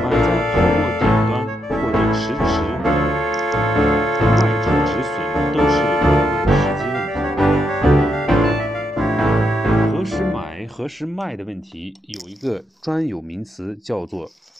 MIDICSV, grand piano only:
0, 0, Header, 1, 2, 480
1, 0, Start_track
1, 0, Key_signature, -1, "minor"
1, 0, Tempo, 454545
1, 1072, Time_signature, 4, 2, 24, 8
1, 12860, End_track
2, 0, Start_track
2, 0, Title_t, "Grand piano"
2, 0, Program_c, 0, 0
2, 111, Note_on_c, 0, 53, 87
2, 117, Note_on_c, 0, 58, 76
2, 120, Note_on_c, 0, 34, 102
2, 120, Note_on_c, 0, 62, 80
2, 121, Note_on_c, 0, 46, 103
2, 125, Note_on_c, 0, 69, 84
2, 314, Note_off_c, 0, 53, 0
2, 316, Note_off_c, 0, 58, 0
2, 318, Note_off_c, 0, 34, 0
2, 318, Note_off_c, 0, 62, 0
2, 319, Note_off_c, 0, 46, 0
2, 320, Note_off_c, 0, 69, 0
2, 594, Note_on_c, 0, 58, 73
2, 595, Note_on_c, 0, 53, 85
2, 596, Note_on_c, 0, 41, 95
2, 597, Note_on_c, 0, 62, 70
2, 599, Note_on_c, 0, 29, 100
2, 601, Note_on_c, 0, 69, 91
2, 794, Note_off_c, 0, 53, 0
2, 794, Note_off_c, 0, 58, 0
2, 795, Note_off_c, 0, 41, 0
2, 796, Note_off_c, 0, 62, 0
2, 797, Note_off_c, 0, 29, 0
2, 798, Note_off_c, 0, 69, 0
2, 1064, Note_on_c, 0, 52, 87
2, 1065, Note_on_c, 0, 57, 83
2, 1068, Note_on_c, 0, 61, 81
2, 1070, Note_on_c, 0, 33, 106
2, 1071, Note_on_c, 0, 45, 102
2, 1077, Note_on_c, 0, 69, 100
2, 1270, Note_off_c, 0, 52, 0
2, 1270, Note_off_c, 0, 57, 0
2, 1272, Note_off_c, 0, 61, 0
2, 1273, Note_off_c, 0, 33, 0
2, 1273, Note_off_c, 0, 45, 0
2, 1276, Note_off_c, 0, 69, 0
2, 1790, Note_on_c, 0, 28, 54
2, 1792, Note_on_c, 0, 52, 52
2, 1792, Note_on_c, 0, 57, 45
2, 1794, Note_on_c, 0, 69, 51
2, 1795, Note_on_c, 0, 40, 63
2, 1798, Note_on_c, 0, 61, 45
2, 1992, Note_off_c, 0, 28, 0
2, 1993, Note_off_c, 0, 52, 0
2, 1993, Note_off_c, 0, 57, 0
2, 1994, Note_off_c, 0, 69, 0
2, 1995, Note_off_c, 0, 40, 0
2, 1996, Note_off_c, 0, 61, 0
2, 2035, Note_on_c, 0, 52, 76
2, 2040, Note_on_c, 0, 61, 75
2, 2043, Note_on_c, 0, 57, 70
2, 2046, Note_on_c, 0, 69, 94
2, 2049, Note_on_c, 0, 33, 94
2, 2049, Note_on_c, 0, 45, 90
2, 2235, Note_off_c, 0, 52, 0
2, 2238, Note_off_c, 0, 61, 0
2, 2239, Note_off_c, 0, 57, 0
2, 2241, Note_off_c, 0, 69, 0
2, 2242, Note_off_c, 0, 33, 0
2, 2242, Note_off_c, 0, 45, 0
2, 2528, Note_on_c, 0, 52, 79
2, 2530, Note_on_c, 0, 57, 76
2, 2531, Note_on_c, 0, 28, 91
2, 2534, Note_on_c, 0, 61, 77
2, 2535, Note_on_c, 0, 40, 96
2, 2538, Note_on_c, 0, 69, 81
2, 2724, Note_off_c, 0, 52, 0
2, 2724, Note_off_c, 0, 57, 0
2, 2725, Note_off_c, 0, 28, 0
2, 2727, Note_off_c, 0, 40, 0
2, 2727, Note_off_c, 0, 61, 0
2, 2729, Note_off_c, 0, 69, 0
2, 2836, Note_on_c, 0, 35, 52
2, 2886, Note_off_c, 0, 35, 0
2, 2890, Note_on_c, 0, 36, 67
2, 2943, Note_off_c, 0, 36, 0
2, 2953, Note_on_c, 0, 37, 73
2, 3005, Note_off_c, 0, 37, 0
2, 3006, Note_on_c, 0, 53, 88
2, 3011, Note_on_c, 0, 50, 97
2, 3011, Note_on_c, 0, 57, 82
2, 3013, Note_on_c, 0, 38, 96
2, 3013, Note_on_c, 0, 69, 90
2, 3014, Note_on_c, 0, 62, 83
2, 3203, Note_off_c, 0, 53, 0
2, 3205, Note_off_c, 0, 50, 0
2, 3206, Note_off_c, 0, 38, 0
2, 3206, Note_off_c, 0, 57, 0
2, 3206, Note_off_c, 0, 69, 0
2, 3207, Note_off_c, 0, 62, 0
2, 3733, Note_on_c, 0, 45, 61
2, 3733, Note_on_c, 0, 62, 47
2, 3734, Note_on_c, 0, 57, 45
2, 3737, Note_on_c, 0, 33, 63
2, 3737, Note_on_c, 0, 53, 49
2, 3743, Note_on_c, 0, 69, 55
2, 3926, Note_off_c, 0, 45, 0
2, 3926, Note_off_c, 0, 62, 0
2, 3927, Note_off_c, 0, 57, 0
2, 3928, Note_off_c, 0, 33, 0
2, 3928, Note_off_c, 0, 53, 0
2, 3931, Note_off_c, 0, 69, 0
2, 3965, Note_on_c, 0, 57, 72
2, 3968, Note_on_c, 0, 69, 86
2, 3969, Note_on_c, 0, 53, 85
2, 3970, Note_on_c, 0, 38, 96
2, 3971, Note_on_c, 0, 50, 97
2, 3973, Note_on_c, 0, 62, 77
2, 4162, Note_off_c, 0, 57, 0
2, 4163, Note_off_c, 0, 69, 0
2, 4164, Note_off_c, 0, 53, 0
2, 4165, Note_off_c, 0, 38, 0
2, 4165, Note_off_c, 0, 50, 0
2, 4166, Note_off_c, 0, 62, 0
2, 4438, Note_on_c, 0, 33, 91
2, 4439, Note_on_c, 0, 69, 90
2, 4443, Note_on_c, 0, 53, 77
2, 4443, Note_on_c, 0, 62, 77
2, 4444, Note_on_c, 0, 45, 92
2, 4444, Note_on_c, 0, 57, 65
2, 4639, Note_off_c, 0, 33, 0
2, 4640, Note_off_c, 0, 69, 0
2, 4641, Note_off_c, 0, 62, 0
2, 4642, Note_off_c, 0, 45, 0
2, 4642, Note_off_c, 0, 53, 0
2, 4642, Note_off_c, 0, 57, 0
2, 4922, Note_on_c, 0, 62, 78
2, 4923, Note_on_c, 0, 58, 70
2, 4926, Note_on_c, 0, 50, 92
2, 4926, Note_on_c, 0, 53, 86
2, 4928, Note_on_c, 0, 38, 95
2, 4933, Note_on_c, 0, 69, 95
2, 5121, Note_off_c, 0, 58, 0
2, 5121, Note_off_c, 0, 62, 0
2, 5122, Note_off_c, 0, 53, 0
2, 5123, Note_off_c, 0, 50, 0
2, 5124, Note_off_c, 0, 38, 0
2, 5126, Note_off_c, 0, 69, 0
2, 5647, Note_on_c, 0, 53, 48
2, 5651, Note_on_c, 0, 50, 58
2, 5652, Note_on_c, 0, 69, 60
2, 5653, Note_on_c, 0, 62, 44
2, 5654, Note_on_c, 0, 38, 57
2, 5655, Note_on_c, 0, 58, 45
2, 5842, Note_off_c, 0, 53, 0
2, 5844, Note_off_c, 0, 50, 0
2, 5844, Note_off_c, 0, 69, 0
2, 5845, Note_off_c, 0, 38, 0
2, 5845, Note_off_c, 0, 62, 0
2, 5846, Note_off_c, 0, 58, 0
2, 5883, Note_on_c, 0, 58, 67
2, 5885, Note_on_c, 0, 50, 96
2, 5885, Note_on_c, 0, 53, 83
2, 5886, Note_on_c, 0, 62, 72
2, 5888, Note_on_c, 0, 69, 83
2, 5890, Note_on_c, 0, 38, 92
2, 6079, Note_off_c, 0, 58, 0
2, 6080, Note_off_c, 0, 50, 0
2, 6080, Note_off_c, 0, 53, 0
2, 6081, Note_off_c, 0, 62, 0
2, 6081, Note_off_c, 0, 69, 0
2, 6082, Note_off_c, 0, 38, 0
2, 6346, Note_on_c, 0, 58, 84
2, 6348, Note_on_c, 0, 50, 95
2, 6349, Note_on_c, 0, 53, 85
2, 6354, Note_on_c, 0, 38, 104
2, 6354, Note_on_c, 0, 69, 91
2, 6355, Note_on_c, 0, 62, 81
2, 6550, Note_off_c, 0, 58, 0
2, 6551, Note_off_c, 0, 50, 0
2, 6552, Note_off_c, 0, 53, 0
2, 6554, Note_off_c, 0, 38, 0
2, 6554, Note_off_c, 0, 69, 0
2, 6555, Note_off_c, 0, 62, 0
2, 6832, Note_on_c, 0, 55, 89
2, 6833, Note_on_c, 0, 50, 88
2, 6837, Note_on_c, 0, 43, 105
2, 6840, Note_on_c, 0, 67, 101
2, 6842, Note_on_c, 0, 31, 102
2, 6842, Note_on_c, 0, 59, 81
2, 7032, Note_off_c, 0, 55, 0
2, 7033, Note_off_c, 0, 50, 0
2, 7035, Note_off_c, 0, 43, 0
2, 7036, Note_off_c, 0, 67, 0
2, 7037, Note_off_c, 0, 31, 0
2, 7037, Note_off_c, 0, 59, 0
2, 7551, Note_on_c, 0, 50, 64
2, 7551, Note_on_c, 0, 55, 53
2, 7554, Note_on_c, 0, 67, 60
2, 7559, Note_on_c, 0, 38, 56
2, 7560, Note_on_c, 0, 59, 47
2, 7751, Note_off_c, 0, 55, 0
2, 7752, Note_off_c, 0, 67, 0
2, 7753, Note_off_c, 0, 50, 0
2, 7755, Note_off_c, 0, 38, 0
2, 7755, Note_off_c, 0, 59, 0
2, 7788, Note_on_c, 0, 31, 99
2, 7789, Note_on_c, 0, 50, 91
2, 7793, Note_on_c, 0, 55, 73
2, 7797, Note_on_c, 0, 43, 101
2, 7799, Note_on_c, 0, 59, 80
2, 7799, Note_on_c, 0, 67, 94
2, 7989, Note_off_c, 0, 31, 0
2, 7989, Note_off_c, 0, 50, 0
2, 7991, Note_off_c, 0, 55, 0
2, 7993, Note_off_c, 0, 43, 0
2, 7994, Note_off_c, 0, 59, 0
2, 7994, Note_off_c, 0, 67, 0
2, 8268, Note_on_c, 0, 38, 100
2, 8268, Note_on_c, 0, 50, 96
2, 8276, Note_on_c, 0, 55, 87
2, 8276, Note_on_c, 0, 67, 92
2, 8277, Note_on_c, 0, 59, 81
2, 8468, Note_off_c, 0, 38, 0
2, 8469, Note_off_c, 0, 50, 0
2, 8471, Note_off_c, 0, 55, 0
2, 8471, Note_off_c, 0, 67, 0
2, 8472, Note_off_c, 0, 59, 0
2, 8744, Note_on_c, 0, 53, 83
2, 8745, Note_on_c, 0, 50, 88
2, 8748, Note_on_c, 0, 57, 86
2, 8749, Note_on_c, 0, 65, 96
2, 8752, Note_on_c, 0, 33, 108
2, 8752, Note_on_c, 0, 45, 102
2, 8945, Note_off_c, 0, 53, 0
2, 8946, Note_off_c, 0, 50, 0
2, 8947, Note_off_c, 0, 57, 0
2, 8948, Note_off_c, 0, 65, 0
2, 8949, Note_off_c, 0, 33, 0
2, 8949, Note_off_c, 0, 45, 0
2, 9466, Note_on_c, 0, 50, 51
2, 9467, Note_on_c, 0, 33, 66
2, 9467, Note_on_c, 0, 53, 44
2, 9467, Note_on_c, 0, 57, 49
2, 9469, Note_on_c, 0, 45, 57
2, 9476, Note_on_c, 0, 65, 52
2, 9668, Note_off_c, 0, 50, 0
2, 9669, Note_off_c, 0, 33, 0
2, 9669, Note_off_c, 0, 53, 0
2, 9669, Note_off_c, 0, 57, 0
2, 9670, Note_off_c, 0, 45, 0
2, 9673, Note_off_c, 0, 65, 0
2, 9697, Note_on_c, 0, 49, 79
2, 9698, Note_on_c, 0, 57, 69
2, 9699, Note_on_c, 0, 55, 72
2, 9700, Note_on_c, 0, 45, 94
2, 9700, Note_on_c, 0, 64, 89
2, 9701, Note_on_c, 0, 33, 90
2, 9905, Note_off_c, 0, 49, 0
2, 9906, Note_off_c, 0, 45, 0
2, 9906, Note_off_c, 0, 55, 0
2, 9906, Note_off_c, 0, 57, 0
2, 9906, Note_off_c, 0, 64, 0
2, 9907, Note_off_c, 0, 33, 0
2, 10187, Note_on_c, 0, 45, 82
2, 10187, Note_on_c, 0, 49, 75
2, 10188, Note_on_c, 0, 33, 93
2, 10191, Note_on_c, 0, 55, 68
2, 10191, Note_on_c, 0, 64, 88
2, 10192, Note_on_c, 0, 57, 73
2, 10392, Note_off_c, 0, 33, 0
2, 10392, Note_off_c, 0, 45, 0
2, 10392, Note_off_c, 0, 49, 0
2, 10394, Note_off_c, 0, 55, 0
2, 10394, Note_off_c, 0, 64, 0
2, 10395, Note_off_c, 0, 57, 0
2, 10679, Note_on_c, 0, 38, 57
2, 10680, Note_on_c, 0, 65, 70
2, 10686, Note_on_c, 0, 57, 54
2, 10688, Note_on_c, 0, 62, 55
2, 10878, Note_off_c, 0, 38, 0
2, 10878, Note_off_c, 0, 65, 0
2, 10882, Note_off_c, 0, 57, 0
2, 10883, Note_off_c, 0, 62, 0
2, 12860, End_track
0, 0, End_of_file